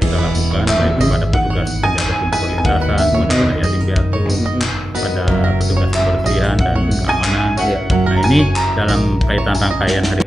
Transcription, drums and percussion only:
0.02 kick, crash
0.35 tambourine
0.68 clap
1.01 tambourine
1.33 kick
1.67 tambourine
1.99 clap
2.33 tambourine
2.65 kick
2.98 tambourine
3.31 clap
3.63 tambourine
3.96 kick
4.30 tambourine
4.61 clap
4.95 tambourine
5.28 kick
5.61 tambourine
5.94 clap
6.26 tambourine
6.59 kick
6.91 tambourine
7.24 clap
7.57 tambourine
7.90 kick
8.23 tambourine
8.56 clap
8.88 tambourine
9.21 kick
9.55 tambourine
9.87 snare
10.03 snare

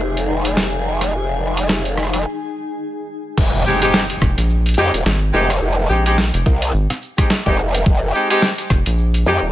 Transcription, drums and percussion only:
0.17 closed hi-hat
0.45 closed hi-hat
0.57 snare
1.01 cross-stick, closed hi-hat
1.57 closed hi-hat
1.69 snare
1.85 closed hi-hat
1.97 cross-stick
2.03 cross-stick
2.07 cross-stick
2.13 cross-stick, closed hi-hat
2.16 cross-stick
2.22 cross-stick
3.38 kick, crash, shaker
3.54 shaker
3.66 shaker
3.81 closed hi-hat, shaker
3.94 snare, shaker
4.10 closed hi-hat
4.21 kick, cross-stick, shaker
4.37 closed hi-hat, shaker
4.49 shaker
4.66 closed hi-hat
4.69 closed hi-hat
4.74 closed hi-hat, shaker
4.78 closed hi-hat
4.83 closed hi-hat
4.88 closed hi-hat
4.94 closed hi-hat, shaker
5.05 snare, shaker
5.21 shaker
5.34 shaker
5.50 cross-stick, closed hi-hat, shaker
5.62 shaker
5.79 shaker
5.90 shaker
6.06 closed hi-hat, shaker
6.18 snare, shaker
6.34 closed hi-hat
6.46 kick, shaker
6.62 closed hi-hat, shaker
6.74 shaker
6.90 cross-stick, closed hi-hat
7.02 shaker
7.17 kick, cross-stick, closed hi-hat, shaker
7.30 snare, shaker
7.46 kick, shaker
7.58 shaker
7.74 closed hi-hat, shaker
7.86 kick, shaker
8.02 shaker
8.14 shaker
8.30 closed hi-hat, shaker
8.42 snare, shaker
8.58 closed hi-hat
8.70 kick, cross-stick, shaker
8.86 closed hi-hat, shaker
8.98 shaker
9.14 closed hi-hat
9.26 shaker
9.42 shaker

